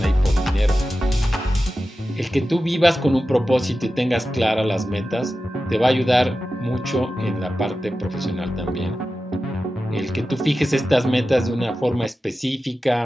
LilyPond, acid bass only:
\new Staff \with { instrumentName = "Acid bass" } { \clef bass \time 4/4 \key fis \minor \tempo 4 = 139 fis,16 fis,16 cis16 fis16 r8 fis,16 cis16 fis,16 r16 a,8 fis,16 fis,16 cis16 fis16 | fis,16 r16 a,8 fis,16 fis,16 cis16 fis16 r8 fis,16 cis16 fis,16 r16 a,8 | fis,16 fis,16 cis16 fis16 r8 fis,16 cis16 fis,16 r16 a,8 fis,16 fis,16 cis16 fis16 | r8 fis,16 cis16 fis,16 r16 a,8 fis,16 fis,16 cis16 fis16 r8 fis,16 cis16 |
fis,16 r16 a,8 fis,16 fis,16 cis16 fis16 r8 fis,16 cis16 fis,16 r16 fis,,8 | fis,16 fis,16 cis16 fis16 r8 fis,16 cis16 fis,16 r16 a,8 fis,16 fis,16 cis16 fis16 | r8 fis,16 cis16 fis,16 r16 a,8 fis,16 fis,16 cis16 fis16 r8 fis,16 cis16 | }